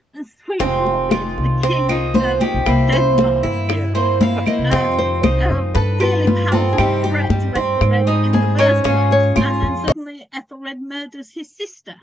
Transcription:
0.59 upright bass F1, steel-string acoustic guitar C3 D#3 G#3 C4 F4, cuban tres C4, high bongo, high conga
0.86 high bongo, high conga
1.11 steel-string acoustic guitar D#3 G#3 C4 F4, cuban tres F4, high bongo, high conga, claves
1.38 upright bass C2, high bongo
1.63 cuban tres C4, muted steel-string acoustic guitar stroke, high bongo, high conga
1.89 steel-string acoustic guitar D#3 G#3 C4 F4, cuban tres D#4, high conga, claves
2.14 steel-string acoustic guitar D#3 G#3 C4 F4, cuban tres C5, high bongo, low bongo, high conga
2.40 steel-string acoustic guitar D#3 G#3 C4 F4, cuban tres G4, high bongo, high conga
2.54 upright bass B1
2.66 upright bass C2, steel-string acoustic guitar C3 E3 A#3 C4 E4, high bongo, high conga, claves
2.92 cuban tres C5, high bongo, high conga
3.18 steel-string acoustic guitar E3 A#3 C4 E4, high bongo, high conga
3.43 upright bass G2, cuban tres E4, high bongo, high conga
3.69 muted steel-string acoustic guitar stroke, high bongo, high conga, claves
3.95 steel-string acoustic guitar E3 A#3 C4 E4, cuban tres C5, high conga
4.20 steel-string acoustic guitar E3 A#3 C4 E4, cuban tres E4, nylon-string guitar F5, high bongo, low bongo, high conga
4.46 steel-string acoustic guitar E3 A#3 C4 E4, nylon-string guitar D#5, high bongo, high conga, claves
4.59 upright bass C2
4.71 upright bass F2, steel-string acoustic guitar C3 D#3 G#3 C4 F4, cuban tres C4, high bongo, high conga
4.98 nylon-string guitar C5, high bongo, high conga
5.23 upright bass C2, steel-string acoustic guitar D#3 G#3 C4 F4, cuban tres D#4, nylon-string guitar C5, high bongo, high conga, claves
5.50 upright bass F#2, high bongo
5.75 upright bass G2, nylon-string guitar A4, cuban tres B4, muted steel-string acoustic guitar stroke, high bongo, high conga
6.00 steel-string acoustic guitar B3 F4, cuban tres F4, nylon-string guitar B4, high conga, claves
6.26 steel-string acoustic guitar G3 B3 F4, high bongo, low bongo, high conga
6.52 steel-string acoustic guitar B3 F4, cuban tres C4, nylon-string guitar A4, high bongo, high conga
6.73 nylon-string guitar G#4
6.78 upright bass G2, steel-string acoustic guitar C3 G3 C4 D#4 G4, nylon-string guitar G4, high bongo, high conga, claves
7.04 cuban tres G4, high bongo, high conga
7.29 upright bass G2, steel-string acoustic guitar G3 C4 D#4 G4, nylon-string guitar G4, high bongo, high conga
7.55 upright bass G2, cuban tres C4, high bongo, high conga
7.81 upright bass G#2, muted steel-string acoustic guitar stroke, high bongo, high conga, claves
8.07 steel-string acoustic guitar G3 C4 D#4 G#4, cuban tres D#4, high conga
8.33 steel-string acoustic guitar G3 C4 D#4 G#4, nylon-string guitar G#4, high bongo, low bongo, high conga
8.58 steel-string acoustic guitar G3 C4 D#4 G#4, cuban tres C#4, nylon-string guitar C#5, high bongo, claves
8.84 upright bass G#2, steel-string acoustic guitar C#3 G#3 C#4 F4 G#4, cuban tres C#4, high bongo, high conga
9.11 nylon-string guitar C#5, high bongo, high conga
9.36 upright bass G#2, steel-string acoustic guitar G#3 C#4 F4 G#4, cuban tres F4, high bongo, high conga, claves
9.62 upright bass F2, high bongo
9.87 upright bass A#1, cuban tres C#5, muted steel-string acoustic guitar stroke, high bongo, high conga

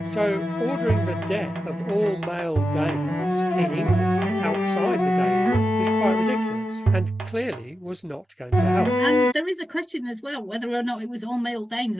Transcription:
Already playing: kamancheh E4
0.03 cello E3, darbuka ka
0.10 cello E3
0.18 cello E3
0.25 cello E3
0.32 cello E3
0.40 cello E3
0.47 cello E3
0.55 cello E3
0.62 cello E3
0.71 cello E3
0.78 cello E3
0.85 cello E3
0.89 cello E3, darbuka dum
1.00 cello E3
1.07 cello E3
1.15 cello E3
1.22 cello E3, darbuka tek
1.29 cello E3
1.38 cello E3
1.46 cello E3
1.54 cello E3, darbuka tek
1.61 cello E3
1.68 cello E3
1.77 cello E3
1.85 cello E3
1.89 cello E3, darbuka tek
1.98 cello E3
2.06 darbuka ka
2.23 darbuka tek
2.39 darbuka ka
2.55 cello D3, kamancheh D4, darbuka dum
2.84 kamancheh E4
2.89 darbuka tek
2.94 kamancheh D4
3.03 kamancheh C#4
3.07 cello E3, kamancheh D4
3.20 kamancheh F#4
3.24 cello F#3
3.54 kamancheh E4
3.58 cello E3
3.62 cello D3
3.72 cello E3
3.86 kamancheh F#4, darbuka dum
3.91 cello F#3, kamancheh E4
3.99 kamancheh F#4
4.18 kamancheh G4
4.22 cello G3, darbuka tek
4.29 cello A3, kamancheh G4
4.39 cello G3
4.45 kamancheh A4
4.52 kamancheh G4, darbuka tek
4.58 cello G3
4.81 cello G3
4.86 kamancheh F#4, darbuka ka
4.91 cello F#3, kamancheh E4
4.99 kamancheh F#4
5.23 cello G3
5.47 cello B3
5.53 cello A3, kamancheh A4, darbuka dum
5.87 darbuka tek
6.86 darbuka dum
7.20 darbuka tek
7.52 darbuka tek
7.86 darbuka ka
8.52 cello F#3, kamancheh F#4, darbuka dum
8.59 kamancheh E4
8.67 kamancheh F#4
8.78 cello A3
8.85 cello B3, kamancheh B4, darbuka tek

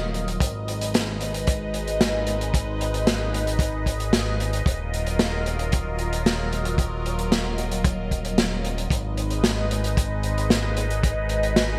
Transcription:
Already playing: analog synth bass D#1, analog synth pad F#3 F4 A#4 D#5
0.14 closed hi-hat
0.28 closed hi-hat
0.40 analog synth bass G#1, analog synth pad G#3 D#4 B4, kick, closed hi-hat
0.68 closed hi-hat
0.81 closed hi-hat
0.94 snare, closed hi-hat
1.21 closed hi-hat
1.34 closed hi-hat
1.47 kick, closed hi-hat
1.74 closed hi-hat
1.88 closed hi-hat
2.01 snare, closed hi-hat
2.27 closed hi-hat
2.41 closed hi-hat
2.54 kick, closed hi-hat
2.81 closed hi-hat
2.94 closed hi-hat
3.07 snare, closed hi-hat
3.34 closed hi-hat
3.47 closed hi-hat
3.59 kick, closed hi-hat
3.86 kick, closed hi-hat
4.00 closed hi-hat
4.13 snare, closed hi-hat
4.40 closed hi-hat
4.53 closed hi-hat
4.66 analog synth bass D#1, analog synth pad F#3 F4 A#4, kick, closed hi-hat
4.94 closed hi-hat
5.07 closed hi-hat
5.19 snare, closed hi-hat
5.46 closed hi-hat
5.59 closed hi-hat
5.72 kick, closed hi-hat
5.99 closed hi-hat
6.13 closed hi-hat
6.26 snare, closed hi-hat
6.53 closed hi-hat
6.65 closed hi-hat
6.78 kick, closed hi-hat
7.06 closed hi-hat
7.19 closed hi-hat
7.32 snare, closed hi-hat
7.58 closed hi-hat
7.71 closed hi-hat
7.84 kick, closed hi-hat
8.11 kick, closed hi-hat
8.25 closed hi-hat
8.38 snare, closed hi-hat
8.65 closed hi-hat
8.78 closed hi-hat
8.90 analog synth bass G#1, analog synth pad G#3 D#4 B4 D#5, kick, closed hi-hat
9.17 closed hi-hat
9.30 closed hi-hat
9.44 snare, closed hi-hat
9.71 closed hi-hat
9.84 closed hi-hat
9.97 kick, closed hi-hat
10.23 closed hi-hat
10.38 closed hi-hat
10.50 snare, closed hi-hat
10.77 closed hi-hat
10.90 closed hi-hat
11.03 kick, closed hi-hat
11.29 closed hi-hat
11.43 closed hi-hat
11.56 snare, closed hi-hat

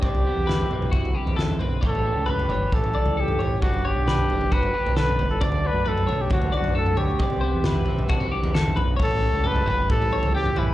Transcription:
Already playing: trumpet G4
0.01 fingered electric bass C2, clean electric guitar C3 C4 D5, kick, floor tom
0.15 floor tom
0.24 clean electric guitar B3 C5
0.36 fingered electric bass E2
0.47 clean electric guitar E4 B4, snare, mid tom
0.61 floor tom
0.70 fingered electric bass B1, clean electric guitar E3 C4, floor tom
0.82 mid tom
0.92 fingered electric bass C2, clean electric guitar E4 F#4, kick, floor tom
1.05 floor tom
1.15 clean electric guitar G2 G4
1.26 fingered electric bass E2, floor tom
1.36 clean electric guitar A4, snare
1.50 mid tom
1.59 fingered electric bass B1, clean electric guitar C4 B4, floor tom
1.81 fingered electric bass A1, clean electric guitar A2 E3 G3 C#4 G4 C#5, kick, floor tom
1.87 trumpet A4
1.95 floor tom
2.06 clean electric guitar G3
2.15 fingered electric bass C#2
2.26 clean electric guitar G4 B4, trumpet B4, mid tom
2.39 floor tom
2.49 fingered electric bass G1, clean electric guitar E3 C#4 C#5, floor tom, mid tom
2.72 fingered electric bass A1, clean electric guitar G4, trumpet A4, kick, floor tom
2.84 floor tom
2.94 clean electric guitar E2 D5, floor tom
3.06 fingered electric bass C#2, floor tom
3.17 trumpet G4, clean electric guitar A4
3.28 mid tom
3.38 fingered electric bass A1, clean electric guitar C#4 C#5, floor tom
3.62 fingered electric bass G1, clean electric guitar G2 D3 B3 D4 D5, trumpet F#4, kick, floor tom
3.74 floor tom
3.85 clean electric guitar B3 C#5, trumpet G4
3.96 fingered electric bass B1
4.07 clean electric guitar D4 B4, snare, mid tom
4.19 floor tom
4.28 fingered electric bass F#1, clean electric guitar D3 D4, floor tom
4.41 mid tom
4.51 fingered electric bass G1, clean electric guitar F#4 G4, trumpet B4, kick, floor tom
4.63 floor tom
4.74 clean electric guitar D3 G4
4.86 fingered electric bass B1, floor tom
4.97 clean electric guitar F#2 A4, trumpet B4, snare
5.09 mid tom
5.19 fingered electric bass G1, clean electric guitar E2 B4, floor tom
5.30 trumpet A4
5.40 clean electric guitar D2 D4 D5, fingered electric bass D2, trumpet D5, kick, floor tom
5.52 floor tom
5.65 clean electric guitar B3, trumpet B4
5.74 fingered electric bass F#2
5.85 clean electric guitar D4 B4, trumpet A4, mid tom
5.98 floor tom
6.07 fingered electric bass B1, clean electric guitar D3 D4 C#5, floor tom, mid tom
6.21 trumpet G4
6.30 fingered electric bass D2, clean electric guitar D4, trumpet F#4, kick, floor tom
6.42 floor tom
6.52 clean electric guitar A2 D5, trumpet F#4, floor tom
6.62 fingered electric bass F#2, floor tom
6.73 clean electric guitar A2 A4, trumpet A4
6.86 mid tom
6.96 fingered electric bass D2, clean electric guitar B2 C#5, trumpet G4, floor tom
7.19 fingered electric bass C2, clean electric guitar C3 C4 D5, kick, floor tom
7.30 floor tom
7.41 clean electric guitar B3 C5
7.54 fingered electric bass E2
7.64 clean electric guitar E4 B4, snare, mid tom
7.75 floor tom
7.86 fingered electric bass B1, clean electric guitar E3 C4, floor tom
7.99 mid tom
8.09 fingered electric bass C2, clean electric guitar D4 F#4, kick, floor tom
8.20 clean electric guitar E4, floor tom
8.32 clean electric guitar G2 G4
8.43 fingered electric bass E2, floor tom
8.54 clean electric guitar C3 A4, snare
8.66 mid tom
8.76 fingered electric bass B1, clean electric guitar B2 B4, floor tom
8.97 fingered electric bass A1, clean electric guitar A2 C#4 C#5, kick, floor tom
9.04 trumpet A4
9.11 floor tom
9.21 clean electric guitar G3
9.33 fingered electric bass C#2
9.44 clean electric guitar G4 A4, trumpet B4, mid tom
9.56 floor tom
9.66 fingered electric bass G1, clean electric guitar E3 C#4 B4, floor tom, mid tom
9.90 fingered electric bass A1, clean electric guitar G4, trumpet A4, kick, floor tom
10.02 floor tom
10.11 clean electric guitar E2 C#5, floor tom
10.23 fingered electric bass C#2, floor tom
10.35 clean electric guitar G4, trumpet G4
10.45 mid tom
10.56 fingered electric bass A1, clean electric guitar C#4 B4, trumpet E4, floor tom

